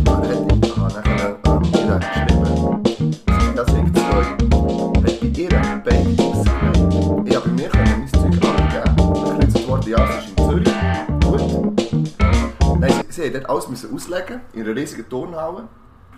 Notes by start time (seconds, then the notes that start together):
0.06 F2 D#3 F3 G3 A3 D4, kick, closed hi-hat
0.22 snare
0.33 muted clean electric guitar stroke, closed hi-hat
0.49 A2 G#3, kick
0.62 snare, closed hi-hat
0.77 A1 A3
0.89 muted clean electric guitar stroke, closed hi-hat
1.05 C2 D#3 G#3 A3 D4 G4, kick
1.18 A3, closed hi-hat
1.45 D#2 D#3 G3 A3 D4, muted clean electric guitar stroke, kick, closed hi-hat
1.61 F3, snare
1.72 D#3 G3 G#3 A3 F4, muted fingered electric bass stroke, snare, closed hi-hat
1.88 F2
2.01 D#3 A3 D4 G4, muted clean electric guitar stroke, closed hi-hat
2.15 D2 A3
2.29 D#2 F3 G#3 A#3 C#4, kick, closed hi-hat
2.45 snare, closed hi-hat
2.56 muted clean electric guitar stroke, closed hi-hat
2.72 G#3
2.84 muted fingered electric bass stroke, snare, closed hi-hat
3.00 D#3 A#3
3.12 muted clean electric guitar stroke, closed hi-hat
3.27 F2 G#3 C#4 F4 G#4, kick
3.40 A#3, kick, closed hi-hat
3.56 closed hi-hat
3.67 D#2 F3 G#3 A#3 C#4, muted clean electric guitar stroke, kick, closed hi-hat
3.83 F3
3.94 F3 G#3 A#3 C#4 F4, snare, closed hi-hat
3.99 G#4
4.11 C#2 G#3 C#4 F4 G#4, kick
4.23 muted clean electric guitar stroke, closed hi-hat
4.39 C#2 A#3, kick
4.51 D#2 F3 G#3 A#3 C#4, kick, closed hi-hat
4.67 snare
4.78 muted clean electric guitar stroke, closed hi-hat
4.95 F2 G#3, kick
5.07 snare, closed hi-hat
5.22 C#2 A#3
5.34 muted clean electric guitar stroke, closed hi-hat
5.50 D#2 G#3 C#4 F4 G#4, kick
5.63 G#3, closed hi-hat
5.90 F2 F3 G#3 A#3 C#4, muted clean electric guitar stroke, kick, open hi-hat
6.06 A#3
6.18 F3 G#3 A#3 C#4, muted fingered electric bass stroke, snare, closed hi-hat
6.34 G#2
6.46 G#3 C#4 F4 G#4, muted clean electric guitar stroke, kick, closed hi-hat
6.61 D#2 G#3
6.74 F2 D#3 F3 G3 A3 D4, kick, closed hi-hat
6.90 snare, closed hi-hat
7.01 muted clean electric guitar stroke, closed hi-hat
7.18 G#3
7.30 muted fingered electric bass stroke, snare, closed hi-hat
7.46 F3 A3
7.57 muted clean electric guitar stroke, closed hi-hat
7.73 A2 D#3 G#3 A3 D4 G4, kick
7.85 A3, kick, closed hi-hat
8.13 F2 D#3 G3 A3 D4, muted clean electric guitar stroke, kick, closed hi-hat
8.29 F3, snare
8.41 D#3 G3 G#3 A3 D4 G4, muted fingered electric bass stroke, snare, closed hi-hat
8.57 D#2 D#3 A3 D4 G4, kick
8.69 muted clean electric guitar stroke, closed hi-hat
8.85 D#2 A3, kick
8.97 F2 D#3 F3 G3 A3 D4, kick, closed hi-hat
9.14 snare, closed hi-hat
9.25 muted clean electric guitar stroke, closed hi-hat
9.41 A2 G#3, kick
9.55 snare, closed hi-hat
9.69 A1 A3
9.81 muted clean electric guitar stroke, closed hi-hat
9.97 C2 D#3 G#3 A3 D4 G4, kick
10.09 A3, closed hi-hat
10.26 closed hi-hat
10.37 D#2 D#3 G3 A3 D4, muted clean electric guitar stroke, kick, closed hi-hat
10.53 F3
10.65 D#3 G#3 A3 D4 G4, muted fingered electric bass stroke, snare, closed hi-hat
10.81 F2 D#3 A3 D4 G4
10.94 D#4, muted clean electric guitar stroke, closed hi-hat
11.09 D2 A3 D4
11.21 D#2 F3 G#3 A#3 C#4, kick, closed hi-hat
11.38 snare, closed hi-hat
11.49 muted clean electric guitar stroke, closed hi-hat
11.64 G#3
11.77 muted fingered electric bass stroke, snare, closed hi-hat
11.93 D#3 A#3
12.04 muted clean electric guitar stroke, closed hi-hat
12.20 F2 G#3 C#4 F4 A#4, kick
12.32 A#3, kick, closed hi-hat
12.60 D#2 F3 G#3 A#3 C#4, muted clean electric guitar stroke, kick, closed hi-hat
12.75 F3
12.88 F3 G#3 A#3 C#4 F4 A#4, muted fingered electric bass stroke, snare, closed hi-hat